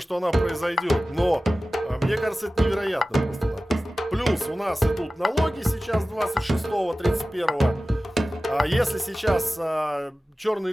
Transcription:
0.33 bombo rim soft
0.33 bombo low medium
0.33 cowbell medium
0.33 low conga medium
0.33 djembe bass medium
0.49 djembe slap medium
0.63 bombo rim soft
0.78 bombo rim medium
0.90 cowbell medium
0.90 djembe slap medium
0.90 djembe tone medium
0.90 high conga medium
0.90 djembe bass medium
0.90 low conga medium
1.18 bombo low medium
1.18 cowbell soft
1.18 djembe slap soft
1.34 djembe slap soft
1.46 bombo rim soft
1.46 low conga medium
1.46 djembe bass medium
1.62 djembe tone medium
1.73 bombo rim soft
1.73 cowbell medium
1.73 djembe slap medium
1.90 bombo low medium
1.90 djembe slap soft
2.02 bombo rim soft
2.02 high conga medium
2.02 low conga medium
2.02 djembe bass medium
2.17 cowbell medium
2.17 djembe slap soft
2.46 djembe tone medium
2.58 bombo rim soft
2.58 bombo low medium
2.58 cowbell medium
2.58 djembe bass medium
2.58 low conga medium
2.73 djembe slap soft
2.87 bombo rim soft
3.01 bombo rim medium
3.14 cowbell medium
3.14 djembe slap medium
3.14 djembe tone medium
3.14 high conga medium
3.14 djembe bass medium
3.14 low conga medium
3.41 bombo rim soft
3.41 bombo low medium
3.41 cowbell soft
3.41 djembe slap soft
3.58 djembe slap soft
3.70 bombo rim soft
3.70 djembe bass medium
3.70 low conga medium
3.85 djembe tone medium
3.98 bombo rim soft
3.98 cowbell soft
3.98 djembe slap medium
4.13 bombo low medium
4.13 djembe slap soft
4.26 bombo rim soft
4.26 high conga medium
4.26 djembe bass medium
4.26 low conga medium
4.41 cowbell soft
4.41 djembe slap medium
4.69 djembe tone soft
4.82 bombo rim soft
4.82 bombo low medium
4.82 cowbell medium
4.82 djembe bass medium
4.82 low conga medium
4.97 djembe slap soft
5.10 bombo rim soft
5.25 bombo rim medium
5.37 cowbell soft
5.37 djembe slap medium
5.37 djembe tone medium
5.37 high conga medium
5.37 djembe bass medium
5.37 low conga medium
5.65 bombo rim soft
5.65 bombo low medium
5.65 cowbell soft
5.65 djembe slap soft
5.81 djembe slap soft
5.93 bombo rim soft
5.93 low conga medium
5.93 djembe bass medium
6.21 bombo rim soft
6.21 cowbell soft
6.21 djembe slap medium
6.37 bombo rim medium
6.37 bombo low medium
6.37 djembe slap soft
6.50 bombo rim soft
6.50 high conga medium
6.50 low conga medium
6.50 djembe bass medium
6.64 cowbell soft
6.64 djembe slap soft
6.93 djembe tone medium
7.05 bombo rim soft
7.05 bombo low medium
7.05 cowbell medium
7.05 djembe bass medium
7.05 low conga medium
7.20 djembe slap medium
7.20 high conga soft
7.34 djembe slap soft
7.48 bombo rim medium
7.48 high conga soft
7.60 cowbell medium
7.60 djembe slap medium
7.60 high conga medium
7.60 djembe tone medium
7.60 low conga medium
7.60 djembe bass medium
7.75 djembe slap soft
7.75 high conga soft
7.89 bombo low loud
7.89 cowbell soft
7.89 djembe slap soft
8.05 djembe slap soft
8.17 low conga medium
8.17 djembe bass medium
8.32 djembe tone medium
8.44 cowbell soft
8.44 djembe slap medium
8.60 bombo rim medium
8.60 bombo low medium
8.60 high conga soft
8.72 high conga medium
8.72 low conga medium
8.72 djembe bass medium
8.87 cowbell soft
8.87 djembe bass soft
9.00 djembe slap soft
9.14 djembe slap medium
9.27 bombo low medium
9.27 cowbell medium
9.27 djembe bass medium
9.27 low conga medium

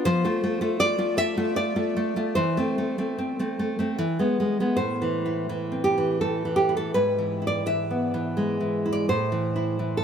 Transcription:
0.05 0.23 F3 medium
0.05 0.76 C5 loud
0.24 0.42 A3 medium
0.24 0.60 F4 medium
0.44 0.60 A3 medium
0.61 0.97 A3 medium
0.61 0.78 F4 medium
0.80 0.97 F4 medium
0.80 1.16 D5 loud
0.98 1.16 A3 medium
0.98 1.36 F4 medium
1.17 1.36 A3 medium
1.17 1.54 E5 loud
1.37 1.75 A3 medium
1.37 1.55 F4 medium
1.56 1.75 F4 medium
1.56 2.33 D5 loud
1.76 1.95 A3 medium
1.76 2.16 F4 medium
1.97 2.15 A3 medium
2.16 2.34 A3 medium
2.16 2.35 F4 medium
2.35 2.56 E3 medium
2.35 3.93 C5 loud
2.57 2.77 A3 medium
2.57 2.97 C4 medium
2.78 2.97 A3 soft
2.98 3.38 A3 medium
2.98 3.17 C4 medium
3.18 3.39 C4 medium
3.39 3.58 A3 soft
3.39 3.79 C4 medium
3.59 3.78 A3 medium
3.79 3.96 A3 medium
3.79 3.97 C4 medium
3.98 4.18 E3 medium
4.19 4.39 G#3 soft
4.19 4.59 B3 medium
4.40 4.59 G#3 medium
4.60 4.76 G#3 medium
4.60 4.76 B3 medium
4.76 6.89 A2 medium
4.76 5.81 C5 medium
5.02 5.48 E3 soft
5.26 6.33 E4 soft
5.49 5.96 E3 medium
5.72 6.21 C4 soft
5.84 6.19 G4 medium
5.98 6.44 E3 soft
6.21 6.93 A3 soft
6.21 6.56 A4 medium
6.45 6.93 E3 soft
6.56 6.75 G4 medium
6.69 6.93 E4 medium
6.77 6.94 A4 medium
6.94 9.03 G#2 medium
6.94 7.45 B4 medium
7.19 7.65 E3 soft
7.42 8.48 E4 soft
7.47 7.64 D5 medium
7.66 8.13 E3 soft
7.66 8.86 E5 medium
7.90 8.96 B3 soft
8.14 8.59 E3 soft
8.37 9.07 G#3 medium
8.60 9.07 E3 soft
8.86 9.08 E4 medium
8.93 9.08 D5 medium
9.09 10.04 A2 medium
9.09 9.93 C5 loud
9.32 9.78 E3 soft
9.56 10.04 E4 medium
9.79 10.04 E3 soft
9.97 10.04 A4 medium

